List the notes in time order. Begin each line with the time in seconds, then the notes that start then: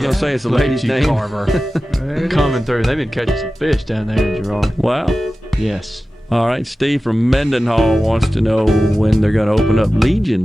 0.11 kick, closed hi-hat, cabasa
0.57 G4 D5 E5, kick, closed hi-hat
0.86 closed hi-hat
1.03 kick, cross-stick, closed hi-hat
1.47 G4 D5 E5, kick, cross-stick, open hi-hat
1.75 closed hi-hat
1.94 kick, closed hi-hat
2.38 G4 D5 E5, kick, open hi-hat
2.66 closed hi-hat
2.84 kick, cross-stick, closed hi-hat
3.27 G4 D5 E5, kick, closed hi-hat
3.55 closed hi-hat
3.73 kick, closed hi-hat
4.17 F#4 A4 D#5, kick, closed hi-hat
4.44 closed hi-hat
4.63 kick, cross-stick, closed hi-hat
5.08 F#4 A4 D#5, kick, open hi-hat
5.34 closed hi-hat
5.53 kick, crash
7.33 kick, crash
7.78 E1 E4 G4 D5, kick, open hi-hat
8.04 closed hi-hat
8.22 G1, kick, cross-stick, closed hi-hat
8.67 F#1 E4 G4 D5, kick, open hi-hat
8.94 closed hi-hat
9.13 G1, kick, closed hi-hat
9.57 G1 E4 G4 D5, kick, closed hi-hat
9.84 A1, closed hi-hat
10.02 kick, cross-stick, closed hi-hat